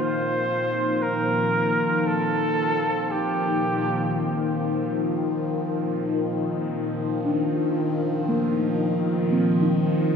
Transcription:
0.00 10.15 A#2 medium
0.00 10.15 D#3 medium
0.00 10.15 F3 medium
0.00 10.15 C4 medium
0.00 10.15 F4 medium
0.00 1.04 C5 loud
1.02 2.44 D#4 medium
1.02 2.08 A#4 medium
2.07 3.49 F4 soft
2.07 3.12 A4 loud
3.11 4.66 G4 medium
3.15 4.53 D#4 soft
7.25 8.65 D4 medium
7.56 8.93 F4 soft
8.29 9.68 A3 soft
8.29 9.30 A#3 medium
9.31 10.15 A#3 medium
9.31 10.15 C4 soft
9.62 10.15 D#4 soft

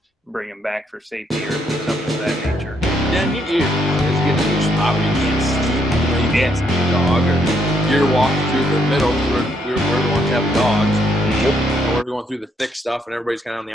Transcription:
1.30 snare medium
1.50 snare medium
1.68 snare medium
1.88 snare medium
2.08 snare medium
2.27 snare loud
2.45 mid tom loud
2.82 3.19 C1 medium
2.82 3.20 C2 medium
2.82 3.20 G2 loud
2.82 3.20 C3 loud
2.82 kick loud
2.82 crash medium
3.22 muted distorted electric guitar stroke medium
3.22 muted fingered electric bass stroke soft
3.22 crash medium
3.60 4.33 G1 medium
3.60 4.36 G2 medium
3.60 4.36 D3 loud
3.60 4.36 G3 loud
3.60 crash medium
3.99 kick medium
3.99 crash medium
4.37 5.10 G#1 loud
4.37 5.13 G#2 medium
4.37 5.13 D#3 loud
4.37 5.13 G#3 loud
4.37 snare loud
4.37 crash medium
4.76 crash medium
5.14 5.87 C1 medium
5.14 5.90 C2 loud
5.14 5.90 G2 loud
5.14 5.91 C3 loud
5.14 crash medium
5.53 crash medium
5.92 6.27 D#1 loud
5.92 6.29 D#2 loud
5.92 6.29 A#2 loud
5.92 6.29 D#3 loud
5.92 kick loud
5.92 crash medium
6.29 6.65 C1 medium
6.29 6.61 C2 medium
6.29 6.61 G2 medium
6.29 crash medium
6.67 7.41 F1 loud
6.67 7.45 F2 medium
6.67 7.45 C3 medium
6.67 7.45 F3 loud
6.67 crash medium
7.07 kick medium
7.07 crash medium
7.46 8.19 G#1 medium
7.46 8.21 G#2 loud
7.46 8.22 D#3 loud
7.46 8.22 G#3 medium
7.46 snare loud
7.46 crash medium
7.67 snare soft
7.84 crash medium
8.23 8.96 G1 loud
8.23 8.99 G2 medium
8.23 8.99 D3 medium
8.23 8.99 G3 loud
8.23 crash medium
8.62 crash medium
9.00 9.35 C1 medium
9.00 9.37 C2 medium
9.00 9.38 G2 loud
9.00 9.38 C3 loud
9.00 kick loud
9.00 crash medium
9.38 muted fingered electric bass stroke soft
9.38 muted distorted electric guitar stroke medium
9.38 crash medium
9.76 10.49 G1 loud
9.76 10.53 G2 loud
9.76 10.53 D3 loud
9.76 10.54 G3 loud
9.76 crash medium
10.16 kick medium
10.16 crash medium
10.53 11.26 G#1 loud
10.53 11.30 G#2 medium
10.53 11.30 D#3 loud
10.53 11.30 G#3 loud
10.53 snare loud
10.53 crash medium
10.93 crash medium
11.29 12.03 C1 loud
11.29 12.03 C2 medium
11.29 12.03 G2 loud
11.29 12.03 C3 loud
11.29 crash medium
11.70 crash medium

